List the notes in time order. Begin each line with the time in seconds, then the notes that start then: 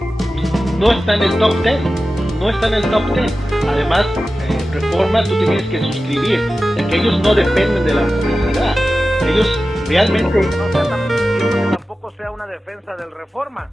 0.01 A#1 F4
0.19 E4, snare, ride
0.33 C2
0.44 snare
0.54 G3 A#3 E4, snare
0.65 snare
0.85 C2 F3 C4 D#4 A4, kick, crash
0.98 F2
1.20 A3 C4 D#4 F4 G4
1.31 F2 A4, hi-hat pedal, ride
1.51 ride
1.64 D#2
1.85 F3 C4 D#4 A4
1.97 C2, hi-hat pedal, ride
2.17 F3 G#3 D4, ride
2.29 A#1, ride
2.53 G4
2.62 G#1, hi-hat pedal, ride
2.66 G#4
2.83 G#1 F3 G#3 A#3 C4 D4 F4 G#4, ride
2.96 F1
3.16 F3 G#3 A#3 C4 D4 F4 A#4
3.28 G1, hi-hat pedal, ride
3.49 G#4, ride
3.61 A1 D#3 A3 C4 A4, ride
3.84 F4
3.95 A#1 A4, hi-hat pedal, ride
4.15 A#1 A3 C4 D#4 F4 G4, ride
4.27 C2, ride
4.38 snare
4.49 D#3 A3 C4, snare
4.59 D#2, hi-hat pedal, ride
4.80 G#4, ride
4.92 F2, ride
4.96 A4
5.16 F4
5.25 G2, hi-hat pedal, ride
5.30 A4
5.46 D#3 A3 C4 D#4 F4 G4, ride
5.59 A2, ride
5.81 D#3 A3 C4
5.92 C3, hi-hat pedal, ride
6.13 G#4, ride
6.25 A#2, ride
6.30 A#4
6.49 F4
6.58 G#2, hi-hat pedal, ride
6.62 G#4
6.79 F3 G#3 D4, ride
6.91 F2 A#3 C4 D4 F4 G#4, ride
7.11 F3 G#3 D4
7.24 C2 A#3 C4 D4 F4 A#4, hi-hat pedal, ride
7.44 B4, ride
7.56 B1 F3 G#3 D4, ride
7.89 A#1 B3 C#4 D4 F4 G#4 A#4, hi-hat pedal, ride
8.09 ride
8.21 G#1 B3 D4 F4 G#4 G5, ride
8.42 kick
8.54 G1, hi-hat pedal, ride
8.76 C5
8.87 F1, ride
9.20 A1 F3 C4 D#4 A4 A#4, hi-hat pedal, ride
9.41 snare, ride
9.54 C2 A4, ride
9.75 C2, snare
9.86 F2, hi-hat pedal, ride
10.07 F#3 C4 D4 F4 A#4, ride
10.19 D2, ride
10.41 A#4, snare
10.51 F2, hi-hat pedal, ride
10.72 D3 C4 F#4 A#4 D5, ride
10.85 A#2, ride
10.89 C5
11.09 A#4
11.17 G#2, hi-hat pedal, ride
11.39 G3 A#3 D4 F4 A#4, ride
11.51 G2, ride
11.72 G3 D4 F4 A#4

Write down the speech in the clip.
no está en el top 10, no está en el top 10. Además, en reforma tú te tienes que suscribir, o sea que ellos no dependen de la publicidad. Ellos realmente... Y esto que, tampoco sea una defensa del reforma.